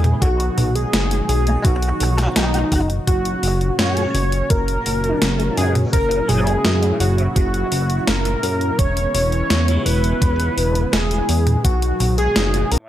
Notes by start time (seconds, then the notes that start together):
Already playing: E2 C#3 E3 G#3 B3 E4 G#4
0.04 closed hi-hat, mid tom
0.22 B1 B2 D#3 F#3 D#4 F#4, kick, closed hi-hat
0.40 closed hi-hat
0.58 B1, mid tom, open hi-hat
0.75 G#4, closed hi-hat
0.93 F#1, snare, closed hi-hat
1.11 closed hi-hat
1.29 B1 G#4, open hi-hat
1.47 closed hi-hat
1.64 B1 F#4, kick, closed hi-hat
1.82 closed hi-hat
2.00 B1, open hi-hat
2.18 snare, closed hi-hat
2.36 B1 D#4, snare, closed hi-hat
2.54 closed hi-hat
2.72 F#1, kick, open hi-hat
2.90 closed hi-hat
3.07 F#1 A#2 C#3 F#3 C#4 F#4, kick, closed hi-hat
3.25 closed hi-hat
3.43 F#1, open hi-hat
3.61 closed hi-hat
3.79 F#2 C#5, snare, closed hi-hat
3.97 closed hi-hat
4.15 F#1, open hi-hat
4.32 closed hi-hat
4.50 F#1 A#4, kick, closed hi-hat
4.68 closed hi-hat
4.86 F#1, open hi-hat
5.04 closed hi-hat
5.22 F#1, snare, closed hi-hat
5.40 closed hi-hat
5.57 F#2 G#4, open hi-hat
5.75 closed hi-hat, mid tom
5.93 F#1 E4 A#4, kick, closed hi-hat
6.11 closed hi-hat
6.28 F#1 G#4, mid tom, open hi-hat
6.47 closed hi-hat
6.65 F#2, snare, closed hi-hat
6.83 closed hi-hat
7.00 F#1 F#4, open hi-hat
7.18 closed hi-hat
7.35 F#1 F#4, kick, closed hi-hat
7.54 closed hi-hat
7.72 F#1, open hi-hat
7.90 closed hi-hat
8.07 F#1 A#4, snare, closed hi-hat
8.25 closed hi-hat
8.43 F#2, open hi-hat
8.61 closed hi-hat
8.79 E1 C#3 E3 G#3 B3 E4 C#5, kick, closed hi-hat
8.97 closed hi-hat
9.14 E1 C#5, open hi-hat
9.32 closed hi-hat
9.50 E2, snare, closed hi-hat
9.68 closed hi-hat
9.86 E1 B4, open hi-hat
10.04 closed hi-hat
10.22 E1, kick, closed hi-hat
10.40 closed hi-hat
10.57 E1, open hi-hat
10.75 closed hi-hat
10.93 E1 G#4, snare, closed hi-hat
11.11 closed hi-hat
11.29 E2, open hi-hat
11.47 closed hi-hat, mid tom
11.64 B1 B2 D#3 F#3 D#4 F#4, kick, closed hi-hat
11.82 closed hi-hat
12.00 B1, mid tom, open hi-hat
12.18 G#4, closed hi-hat
12.36 F#1, snare, closed hi-hat
12.54 closed hi-hat
12.71 B1 A#4, open hi-hat